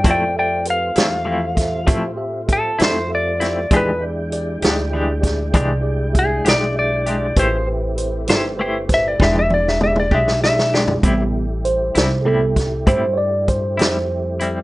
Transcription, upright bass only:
\new Staff \with { instrumentName = "Upright bass" } { \clef bass \time 12/8 \key a \minor \tempo 4. = 66 f,4. e,4. a,4. f,4. | e,4. d,4. c,4. b,,4. | a,,4. g,,4. e,,4. b,,4. | a,,4. c,4. g,4. f,4. | }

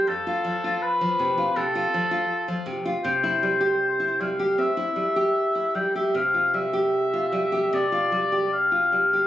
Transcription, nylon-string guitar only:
\new Staff \with { instrumentName = "Nylon-string guitar" } { \time 4/4 \key c \major \tempo 4 = 77 f,16 f'16 f16 f'8 f16 c16 f'16 c16 f'16 f16 f'8 f16 c16 f'16 | c16 e'16 g16 g'8 e'16 g16 g'16 c'16 e'16 g16 g'8 e'16 g16 g'16 | c16 f'16 g16 g'8 f'16 g16 g'16 c16 f'16 g16 g'8 f'16 g16 g'16 | }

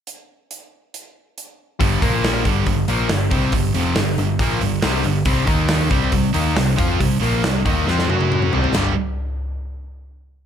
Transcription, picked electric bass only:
\new Staff \with { instrumentName = "Picked electric bass" } { \clef bass \time 4/4 \key c \major \tempo 4 = 138 r1 | g,,8 bes,,4 g,,8 g,,8 bes,,8 g,,8 c,8 | g,,8 f,,8 g,,8 g,,8 bes,,8 g,,8 c,8 g,,8 | c,8 ees,4 c,8 c,8 ees,8 c,8 f,8 |
c,8 bes,,8 c,8 ees,8 f,8 fis,4 c,8 | g,,8 r2. r8 | }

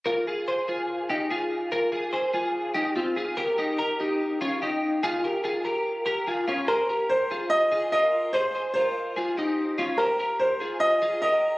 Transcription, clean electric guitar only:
\new Staff \with { instrumentName = "Clean electric guitar" } { \time 4/4 \key f \minor \tempo 4 = 145 <f' bes'>8 <f' aes'>8 <aes' c''>8 <f' aes'>4 <ees' g'>8 <f' aes'>4 | <f' bes'>8 <f' aes'>8 <aes' c''>8 <f' aes'>4 <ees' g'>8 <c' f'>8 <f' aes'>8 | <g' bes'>8 <ees' g'>8 <g' bes'>8 <ees' g'>4 <des' f'>8 <ees' g'>4 | <f' aes'>8 <g' bes'>8 <f' aes'>8 <g' bes'>4 <g' bes'>8 <f' aes'>8 <des' f'>8 |
<aes' c''>8 <g' bes'>4 <f' aes'>4 <f' aes'>8 <f' bes'>4 | <aes' c''>8 <aes' c''>8 <f' bes'>4 <f' aes'>8 <ees' g'>4 <des' f'>8 | <g' c''>8 <g' bes'>4 <f' aes'>4 <f' aes'>8 <g' bes'>4 | }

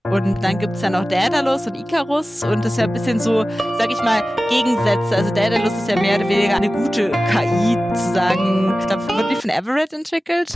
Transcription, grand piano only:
<<
  \new Staff \with { instrumentName = "Grand piano" } { \time 6/8 \key bes \mixolydian \tempo 4. = 51 r2. | r2 f''16 ees''16 d''8 | r2. | r2. | }
  \new Staff \with { instrumentName = "Grand piano" } { \clef bass \time 6/8 \key bes \mixolydian bes,8 f8 d'8 f'4. | bes,8 f8 d'8 f'4. | bes,8 f8 bes8 f8 bes8 d'8 | bes,8 f8 bes8 f8 bes8 d'8 | }
>>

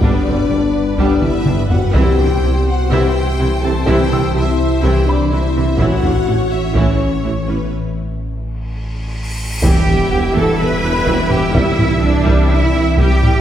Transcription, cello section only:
\new Staff \with { instrumentName = "Cello section" } { \clef bass \time 4/4 \key c \lydian \tempo 4 = 125 g,8 g,8 g,8 r8 g,8 r8 g,8 g,8 | c8 c8 c8 r8 c8 r8 c8 c8 | c8 c8 c8 r8 c8 r8 c8 c8 | a,8 a,8 a,8 r8 a,8 r8 a,8 a,8 |
r1 | g'4. a'8 b'4. g'8 | e'4 d'4 e'4 g'4 | }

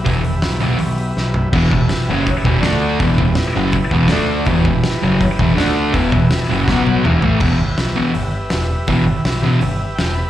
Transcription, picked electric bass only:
\new Staff \with { instrumentName = "Picked electric bass" } { \clef bass \time 4/4 \key e \minor \tempo 4 = 163 e,,4 b,,4 b,,4 b,,4 | e,,8 e,,8 r8 fis,,8 r8 e,,8 d,4 | e,,8 e,,8 r8 fis,,8 r8 e,,8 d,4 | e,,8 e,,8 r8 fis,,8 r8 e,,8 d,4 |
e,,8 e,,8 r8 fis,,8 b,,4 e,,8 a,,8 | e,,8 g,,8 b,,4 g,,4 e,,4 | e,,8 g,,8 b,,4 g,,4 e,,4 | }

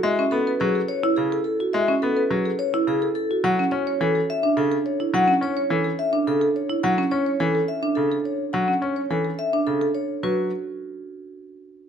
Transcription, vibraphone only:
\new Staff \with { instrumentName = "Vibraphone" } { \time 3/4 \key d \lydian \tempo 4 = 106 e''16 r16 a'16 r16 gis'16 r16 cis''16 r16 gis'16 r16 a'16 r16 | e''16 r16 a'16 r16 gis'16 r16 cis''16 r16 gis'16 r16 a'16 r16 | fis''16 r16 cis''16 r16 a'16 r16 e''16 r16 a'16 r16 cis''16 r16 | fis''16 r16 cis''16 r16 a'16 r16 e''16 r16 a'16 r16 cis''16 r16 |
fis''16 r16 cis''16 r16 a'16 r16 e''16 r16 a'16 r16 cis''16 r16 | fis''16 r16 cis''16 r16 a'16 r16 e''16 r16 a'16 r16 cis''16 r16 | b'8 r2 r8 | }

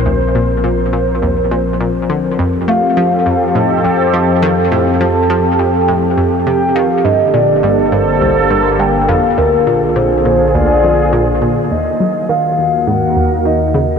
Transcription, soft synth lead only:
\new Staff \with { instrumentName = "Soft synth lead" } { \time 4/4 \key bes \major \tempo 4 = 103 r1 | r8 f''4. ees''8 c''8 ees''8 f''8~ | f''8 a''4 g''4 r8 g''8 f''8 | ees''8 d''4 c''4 bes'8 g''8 f''8 |
bes'4 c''4 d''4. r8 | \key ees \minor ees''4 f''4 ges''4 ees''8. r16 | }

